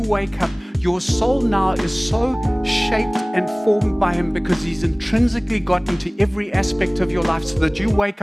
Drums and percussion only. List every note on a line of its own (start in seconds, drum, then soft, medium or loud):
0.04 closed hi-hat medium
0.27 closed hi-hat soft
0.41 snare loud
0.41 clap medium
0.41 closed hi-hat medium
0.75 kick medium
0.75 closed hi-hat medium
1.08 kick loud
1.08 closed hi-hat medium
1.40 closed hi-hat medium
1.76 snare medium
1.76 clap medium
1.76 closed hi-hat medium
2.11 kick medium
2.11 closed hi-hat medium
2.43 kick medium
2.43 closed hi-hat medium
2.77 closed hi-hat medium
2.99 closed hi-hat soft
3.13 snare loud
3.13 clap medium
3.13 closed hi-hat medium
3.47 closed hi-hat medium
3.81 kick loud
3.81 closed hi-hat medium
4.13 closed hi-hat medium
4.49 snare loud
4.49 clap medium
4.49 closed hi-hat medium
4.84 kick medium
4.84 closed hi-hat medium
5.16 kick medium
5.16 closed hi-hat medium
5.50 closed hi-hat medium
5.73 closed hi-hat soft
5.86 snare loud
5.86 clap medium
5.86 closed hi-hat medium
6.20 kick medium
6.20 closed hi-hat medium
6.54 kick medium
6.54 closed hi-hat medium
6.79 snare soft
6.86 closed hi-hat medium
7.10 closed hi-hat soft
7.22 snare loud
7.22 clap medium
7.22 closed hi-hat medium
7.56 kick medium
7.56 closed hi-hat soft
7.75 closed hi-hat soft
7.88 kick loud
7.88 closed hi-hat medium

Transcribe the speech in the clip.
wake up, your soul now is so shaped and formed by Him because He's intrinsically gotten to every aspect of your life so that you wake